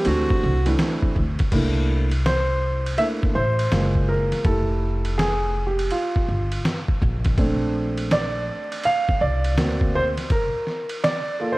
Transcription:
0.05 0.25 D2 medium
0.05 0.52 E3 medium
0.05 0.52 A3 medium
0.05 0.52 C4 medium
0.05 0.52 D4 medium
0.05 0.52 F#4 medium
0.05 0.80 F#4 medium
0.05 ride medium
0.30 muted upright bass stroke soft
0.30 kick loud
0.30 snare soft
0.43 0.72 C2 medium
0.65 1.18 E3 medium
0.65 1.18 A3 medium
0.65 1.18 C4 medium
0.65 1.19 D4 medium
0.65 1.19 E4 medium
0.65 ride medium
0.79 snare loud
0.79 hi-hat pedal soft
0.79 ride medium
1.02 kick medium
1.16 1.35 D2 medium
1.16 kick medium
1.39 kick medium
1.39 snare soft
1.39 ride soft
1.52 2.95 C2 loud
1.52 2.05 A3 medium
1.52 2.05 A#3 medium
1.52 2.05 D4 soft
1.52 2.06 E4 medium
1.52 kick medium
1.52 crash loud
1.52 ride medium
2.11 ride medium
2.26 3.01 C5 medium
2.26 snare loud
2.26 hi-hat pedal medium
2.26 ride medium
2.86 ride medium
2.97 3.31 A3 soft
2.97 3.31 A#3 soft
2.97 3.31 D4 soft
2.97 3.32 E4 medium
2.97 3.06 E5 loud
2.97 ride medium
3.23 muted upright bass stroke soft
3.23 kick loud
3.23 snare soft
3.35 3.65 A1 medium
3.35 4.10 C5 medium
3.59 ride medium
3.71 4.31 F#1 medium
3.71 4.41 G#3 medium
3.71 4.41 A#3 soft
3.71 4.42 F4 medium
3.71 snare loud
3.71 hi-hat pedal soft
3.71 ride medium
3.95 kick medium
4.09 4.46 A#4 medium
4.32 snare soft
4.32 ride medium
4.44 5.87 F1 loud
4.44 5.51 A3 medium
4.44 5.51 E4 medium
4.44 5.50 G4 medium
4.44 5.20 A4 medium
4.44 kick loud
4.44 ride medium
5.05 ride medium
5.18 5.63 G#4 medium
5.18 snare loud
5.18 hi-hat pedal soft
5.18 ride medium
5.67 5.92 G4 medium
5.79 ride medium
5.91 6.61 F4 medium
5.91 ride medium
6.16 muted upright bass stroke soft
6.16 kick medium
6.16 snare soft
6.28 6.58 G1 medium
6.52 ride medium
6.65 snare loud
6.65 hi-hat pedal soft
6.65 ride medium
6.88 kick medium
7.02 8.48 A#1 loud
7.02 kick medium
7.25 kick medium
7.25 snare soft
7.25 ride medium
7.38 9.53 A3 medium
7.38 9.54 C4 medium
7.38 9.54 D4 medium
7.38 kick loud
7.38 ride medium
7.98 ride medium
8.11 8.87 D5 loud
8.11 snare loud
8.11 hi-hat pedal soft
8.11 ride medium
8.72 ride medium
8.84 9.22 F5 loud
8.84 ride medium
9.09 muted upright bass stroke soft
9.09 kick loud
9.09 snare soft
9.21 9.57 C2 medium
9.21 9.96 D5 medium
9.44 ride medium
9.57 10.16 D2 medium
9.57 10.10 A#3 medium
9.57 10.11 C4 medium
9.57 10.11 F#4 medium
9.57 snare loud
9.57 hi-hat pedal soft
9.57 ride medium
9.81 kick medium
9.95 10.03 C5 loud
10.17 snare soft
10.17 ride medium
10.30 11.06 A#4 medium
10.30 kick loud
10.30 ride medium
10.67 snare soft
10.89 ride medium
11.04 11.54 D5 loud
11.04 snare loud
11.04 hi-hat pedal medium
11.04 ride medium
11.40 11.58 A#3 soft
11.40 11.58 F4 medium
11.40 11.58 A4 medium
11.52 11.58 C5 medium

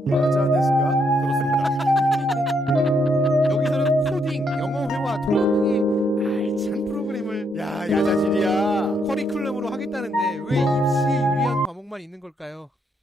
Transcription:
0.00 0.12 D#5 medium
0.07 2.65 C#3 medium
0.07 2.66 C#4 medium
0.11 2.67 F4 medium
0.11 2.69 C5 medium
0.11 0.57 D#5 loud
0.16 0.20 D5 medium
0.23 2.73 D#5 medium
0.55 1.01 G5 loud
1.00 1.85 G#5 loud
1.86 2.32 G5 loud
2.30 2.76 F5 medium
2.68 5.26 C#3 medium
2.68 5.27 C#4 medium
2.73 2.78 D#4 soft
2.73 5.30 C5 medium
2.73 4.90 D#5 loud
2.78 5.32 F4 medium
2.78 5.31 D#5 medium
4.47 4.86 F5 medium
4.90 5.29 A#5 medium
5.28 7.87 G#3 medium
5.28 7.88 D#4 medium
5.33 7.89 G4 medium
5.33 7.90 A#4 medium
5.37 7.91 C5 medium
7.89 10.48 G#3 medium
7.89 10.49 D#4 medium
7.94 10.50 G4 medium
7.94 10.51 A#4 medium
7.99 8.02 D5 medium
8.05 10.56 D#5 medium
10.13 10.27 A#5 medium
10.51 11.65 C#3 medium
10.51 11.65 C#4 medium
10.56 11.65 F4 medium
10.56 11.65 C5 medium
10.56 11.46 G#5 loud
10.60 10.63 C#5 medium
10.67 11.65 D#5 medium
11.45 11.65 C6 loud

